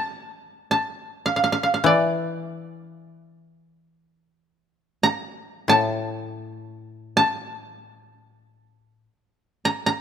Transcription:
0.00 0.71 A5 medium
0.71 1.97 A5 medium
1.26 1.36 F5 medium
1.36 1.43 F5 soft
1.44 1.52 F5 medium
1.52 1.63 F5 medium
1.63 1.74 F5 medium
1.74 1.92 F5 soft
1.84 5.22 E3 medium
1.84 2.24 D5 medium
2.24 2.48 D#5 medium
2.48 3.97 E5 medium
5.03 5.75 A#5 medium
5.68 9.06 A2 medium
5.68 7.14 A5 medium
7.17 9.63 A5 medium
9.65 9.86 A#5 medium
9.86 10.00 A#5 medium

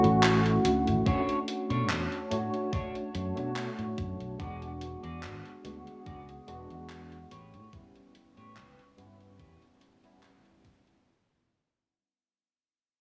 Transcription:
0.00 0.57 A1 loud
0.00 1.06 A3 loud
0.00 1.06 C#4 medium
0.00 1.08 E4 medium
0.00 1.07 F#4 loud
0.00 1.03 F#5 medium
0.00 muted clean electric guitar stroke soft
0.04 closed hi-hat soft
0.23 clap loud
0.23 closed hi-hat medium
0.46 closed hi-hat soft
0.64 0.88 D2 medium
0.64 muted clean electric guitar stroke soft
0.64 closed hi-hat medium
0.87 1.02 A1 medium
0.87 closed hi-hat soft
1.06 1.20 A3 medium
1.06 1.20 C#4 medium
1.06 1.38 D4 loud
1.06 1.20 D4 medium
1.06 1.20 F#4 medium
1.06 1.38 A4 medium
1.06 4.36 C#5 medium
1.06 1.38 C#5 loud
1.06 4.37 A5 medium
1.06 kick loud
1.06 closed hi-hat medium
1.29 closed hi-hat soft
1.48 closed hi-hat medium
1.70 1.90 B2 medium
1.70 2.01 D4 medium
1.70 2.01 A4 medium
1.70 2.01 C#5 medium
1.70 closed hi-hat soft
1.90 2.06 E2 medium
1.90 clap loud
1.90 closed hi-hat medium
2.12 closed hi-hat soft
2.30 2.48 A2 medium
2.30 3.32 A3 medium
2.30 3.33 D4 medium
2.30 3.33 F#4 loud
2.30 3.32 C#5 medium
2.30 closed hi-hat medium
2.54 closed hi-hat soft
2.73 2.95 D4 medium
2.73 2.95 A4 medium
2.73 2.95 C#5 medium
2.73 kick loud
2.73 closed hi-hat medium
2.95 closed hi-hat soft
3.14 3.32 F#2 loud
3.14 muted clean electric guitar stroke medium
3.14 closed hi-hat medium
3.35 3.68 B2 medium
3.35 4.34 A3 medium
3.35 4.35 D4 medium
3.35 4.36 F#4 medium
3.35 4.35 C#5 medium
3.35 muted clean electric guitar stroke soft
3.35 closed hi-hat soft
3.56 clap loud
3.56 closed hi-hat medium
3.79 3.93 A2 medium
3.79 closed hi-hat soft
3.98 4.15 F#2 medium
3.98 muted clean electric guitar stroke soft
3.98 kick medium
3.98 closed hi-hat medium
4.20 4.35 B1 medium
4.20 closed hi-hat soft
4.38 4.95 E1 medium
4.38 5.59 G#3 medium
4.38 5.60 B3 medium
4.38 5.60 D4 medium
4.38 4.72 F#4 loud
4.38 5.61 F#4 loud
4.38 7.28 G#4 medium
4.38 4.72 G#4 medium
4.38 4.72 D5 loud
4.38 7.28 F#5 medium
4.38 kick loud
4.38 closed hi-hat medium
4.62 closed hi-hat soft
4.81 closed hi-hat medium
5.03 5.24 E2 medium
5.03 5.34 F#4 medium
5.03 5.34 G#4 medium
5.03 5.34 D5 medium
5.03 closed hi-hat soft
5.23 5.40 G#1 medium
5.23 clap loud
5.23 closed hi-hat medium
5.45 closed hi-hat soft
5.64 5.81 D2 medium
5.64 6.43 G#3 medium
5.64 6.43 B3 medium
5.64 6.44 D4 medium
5.64 6.44 F#4 medium
5.64 muted clean electric guitar stroke soft
5.64 closed hi-hat medium
5.87 closed hi-hat soft
6.06 6.38 C#2 medium
6.06 6.29 F#4 medium
6.06 6.29 G#4 medium
6.06 6.29 D5 medium
6.06 kick loud
6.06 closed hi-hat medium
6.29 closed hi-hat soft
6.47 6.65 E1 medium
6.47 6.69 G#3 medium
6.47 6.70 B3 medium
6.47 6.70 D4 medium
6.47 6.70 F#4 loud
6.47 muted clean electric guitar stroke medium
6.47 closed hi-hat medium
6.70 7.24 E2 medium
6.70 muted clean electric guitar stroke soft
6.70 closed hi-hat soft
6.90 clap loud
6.90 closed hi-hat medium
7.12 closed hi-hat soft
7.31 7.55 A1 medium
7.31 8.15 G4 medium
7.31 11.03 B4 medium
7.31 8.15 B4 medium
7.31 8.15 C#5 loud
7.31 8.96 G5 medium
7.31 11.03 C#6 medium
7.31 closed hi-hat medium
7.54 7.68 A2 medium
7.54 closed hi-hat soft
7.72 7.86 G3 medium
7.72 7.87 B3 medium
7.72 7.87 C#4 medium
7.72 7.87 E4 medium
7.72 kick loud
7.72 closed hi-hat medium
7.95 closed hi-hat soft
8.15 closed hi-hat medium
8.37 8.58 A2 medium
8.37 8.67 G4 medium
8.37 8.68 B4 medium
8.37 8.68 C#5 medium
8.37 closed hi-hat soft
8.56 8.73 C#2 medium
8.56 clap loud
8.56 closed hi-hat medium
8.79 closed hi-hat soft
8.97 9.40 G2 medium
8.97 9.99 G3 medium
8.97 9.99 B3 medium
8.97 10.00 C#4 medium
8.97 10.00 E4 loud
8.97 11.04 A5 medium
8.97 muted clean electric guitar stroke soft
8.97 closed hi-hat medium
9.21 closed hi-hat soft
9.39 9.56 E2 medium
9.39 9.62 G4 medium
9.39 9.62 B4 medium
9.39 9.62 C#5 medium
9.39 kick loud
9.39 closed hi-hat medium
9.62 closed hi-hat soft
9.81 muted clean electric guitar stroke medium
9.81 closed hi-hat medium
10.03 11.01 G3 medium
10.03 11.02 B3 medium
10.03 11.02 C#4 medium
10.03 11.03 E4 medium
10.03 muted clean electric guitar stroke soft
10.03 closed hi-hat soft
10.23 clap loud
10.23 closed hi-hat medium
10.46 closed hi-hat soft
10.64 muted clean electric guitar stroke soft
10.64 kick medium
10.64 closed hi-hat medium
10.87 closed hi-hat soft

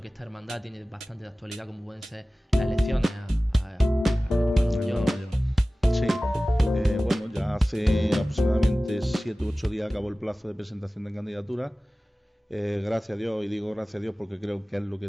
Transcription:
0.50 closed hi-hat medium
1.01 closed hi-hat medium
1.51 closed hi-hat medium
2.02 closed hi-hat medium
2.53 2.73 F1 loud
2.53 2.95 A3 medium
2.53 2.96 F4 medium
2.53 2.96 G4 medium
2.53 2.96 E5 medium
2.53 kick loud
2.53 closed hi-hat loud
2.78 kick medium
2.78 closed hi-hat medium
2.92 3.01 F1 loud
3.03 snare loud
3.03 clap medium
3.03 closed hi-hat medium
3.29 3.49 A1 medium
3.29 closed hi-hat medium
3.54 kick loud
3.54 closed hi-hat medium
3.80 4.00 C2 medium
3.80 4.12 A3 medium
3.80 4.12 F4 medium
3.80 4.12 G4 medium
3.80 4.12 E5 medium
3.80 kick medium
3.80 closed hi-hat medium
4.05 4.25 A1 medium
4.05 snare loud
4.05 clap medium
4.05 closed hi-hat medium
4.30 4.51 A#1 loud
4.30 5.12 A#3 medium
4.30 5.13 F4 medium
4.30 5.13 A4 medium
4.30 5.13 D5 medium
4.30 closed hi-hat medium
4.56 4.76 A#1 medium
4.56 kick loud
4.56 closed hi-hat loud
4.82 closed hi-hat medium
4.96 5.05 A#1 loud
4.96 closed hi-hat soft
5.07 snare loud
5.07 clap medium
5.07 closed hi-hat medium
5.32 5.52 C2 medium
5.32 closed hi-hat medium
5.58 kick loud
5.58 closed hi-hat medium
5.83 6.03 A#1 medium
5.83 6.15 A#3 medium
5.83 6.15 F4 medium
5.83 6.09 A4 medium
5.83 6.08 E5 medium
5.83 kick medium
5.83 closed hi-hat medium
6.09 6.22 E5 medium
6.09 6.22 C6 medium
6.09 snare loud
6.09 clap medium
6.09 closed hi-hat medium
6.22 6.32 C2 medium
6.22 6.47 D5 medium
6.22 6.46 A#5 medium
6.34 6.45 A#1 medium
6.34 closed hi-hat medium
6.48 6.57 B1 medium
6.48 6.72 A4 medium
6.48 6.72 F5 medium
6.60 6.79 C2 loud
6.60 7.02 A3 medium
6.60 7.02 E4 medium
6.60 7.03 G4 medium
6.60 6.67 A#4 medium
6.60 kick loud
6.60 closed hi-hat loud
6.67 7.06 C5 medium
6.85 kick medium
6.85 closed hi-hat medium
6.99 7.08 C2 loud
6.99 closed hi-hat medium
7.10 snare loud
7.10 clap medium
7.10 closed hi-hat medium
7.35 7.56 D2 medium
7.35 closed hi-hat medium
7.61 kick loud
7.61 closed hi-hat medium
7.75 closed hi-hat medium
7.87 8.07 E2 medium
7.87 8.19 A3 medium
7.87 8.19 E4 medium
7.87 8.19 G4 medium
7.87 8.19 C5 medium
7.87 kick medium
7.87 closed hi-hat medium
8.12 8.32 D2 medium
8.12 snare loud
8.12 clap medium
8.12 closed hi-hat medium
8.38 8.58 C2 loud
8.38 9.19 A#3 medium
8.38 9.20 F4 medium
8.38 9.20 G4 medium
8.38 9.20 C5 loud
8.38 closed hi-hat medium
8.63 8.83 C2 medium
8.63 kick loud
8.63 closed hi-hat loud
8.88 closed hi-hat medium
9.02 9.12 C2 loud
9.02 closed hi-hat medium
9.13 snare loud
9.13 clap medium
9.13 closed hi-hat medium
9.39 9.59 D2 medium
9.39 open hi-hat medium
9.64 kick loud
9.64 closed hi-hat medium
9.90 10.10 C2 medium
9.90 10.22 A#3 medium
9.90 10.22 F4 medium
9.90 10.22 G4 medium
9.90 10.22 C5 medium
9.90 kick medium
9.90 closed hi-hat medium
10.16 high tom medium
10.29 10.39 D2 medium
10.29 mid tom medium
10.41 10.52 A#1 medium
10.41 mid tom medium
10.55 10.64 B1 medium
10.55 floor tom medium

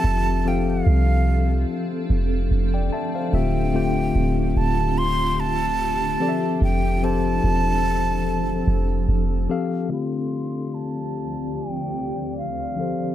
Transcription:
0.00 0.83 F1 loud
0.00 0.30 F3 medium
0.00 3.29 F3 medium
0.00 0.30 C4 medium
0.00 9.86 C4 medium
0.00 9.86 D4 medium
0.00 0.31 G4 medium
0.00 0.31 A4 medium
0.00 3.29 A4 medium
0.00 0.31 E5 medium
0.00 0.49 A5 loud
0.45 1.59 F3 medium
0.45 1.59 C4 medium
0.45 1.60 G4 medium
0.45 1.60 A4 medium
0.45 1.60 F5 medium
0.45 0.71 G5 medium
0.70 1.92 F5 medium
0.86 1.65 C2 loud
2.10 2.49 F1 loud
2.51 2.90 F1 loud
2.74 2.92 D5 medium
2.74 2.91 G5 medium
2.93 3.14 E5 medium
2.93 3.13 A5 medium
3.15 3.54 C5 medium
3.15 3.53 F5 medium
3.32 4.12 D1 loud
3.32 6.18 D3 medium
3.32 3.62 D3 medium
3.32 3.62 A3 medium
3.32 3.62 C4 medium
3.32 6.18 F4 medium
3.32 3.63 F4 medium
3.32 6.17 G4 medium
3.32 3.63 G4 medium
3.32 3.63 E5 medium
3.32 4.59 G5 loud
3.74 4.88 D3 medium
3.74 4.88 A3 medium
3.74 4.88 C4 medium
3.74 4.88 F4 medium
3.74 4.89 G4 medium
3.74 4.89 G5 medium
4.15 4.54 D1 loud
4.56 6.17 D1 loud
4.56 4.99 A5 loud
4.98 5.41 C6 loud
5.40 6.62 A5 loud
6.20 6.87 F3 medium
6.20 9.87 F3 medium
6.20 6.87 C4 medium
6.20 6.88 G4 medium
6.20 9.87 A4 medium
6.20 6.88 A4 medium
6.20 6.28 D5 medium
6.29 6.92 E5 medium
6.61 7.40 F1 loud
6.61 7.05 G5 medium
7.02 8.16 F3 medium
7.02 8.17 C4 medium
7.02 8.17 G4 medium
7.02 8.17 A4 medium
7.02 8.18 C5 medium
7.02 9.50 A5 loud
7.44 8.63 E1 loud
8.67 9.06 F1 loud
9.08 9.48 F1 loud
9.49 9.78 F3 medium
9.49 9.79 C4 medium
9.49 9.79 G4 medium
9.49 9.79 A4 medium
9.49 9.80 F5 medium
9.89 12.75 D2 medium
9.89 12.73 D3 medium
9.89 12.75 D3 medium
9.89 13.14 F3 medium
9.89 12.74 A3 medium
9.89 12.74 C4 medium
9.89 12.75 C4 medium
9.89 12.75 F4 medium
9.89 12.75 G4 medium
9.89 13.14 D5 medium
9.89 10.76 C6 medium
10.74 11.58 A5 loud
11.56 12.37 G5 medium
12.38 13.14 F5 medium
12.76 13.14 F3 medium
12.76 13.14 C4 medium
12.76 13.14 G4 medium
12.76 13.14 A4 medium
12.81 13.14 C5 medium

